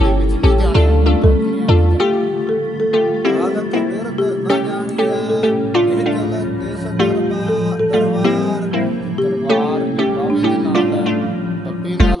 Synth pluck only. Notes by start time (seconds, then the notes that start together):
0.00 C#4 G4 A4
0.43 C#4 G4 A4
0.74 D4 F4 A4
1.06 D4 F4 A4
1.68 D4 F4 A4
2.00 A3 F4 G4
2.93 A3 F4 G4
3.25 A#3 C4 E4
3.73 A#3 C4 E4
4.50 A3 C#4 G4
4.98 A3 C#4 G4
5.43 A3 C#4 G4
5.74 A3 D4 F4
6.06 A3 D4 F4
6.99 G3 A3 F4
7.93 G3 A3 F4
8.24 A#3 C4 E4
8.73 A#3 C4 E4
9.49 A3 C#4 G4
9.98 A3 C#4 G4
10.44 A3 C#4 G4
10.75 A3 D4 F4
11.06 A3 D4 F4
11.99 G3 A3 F4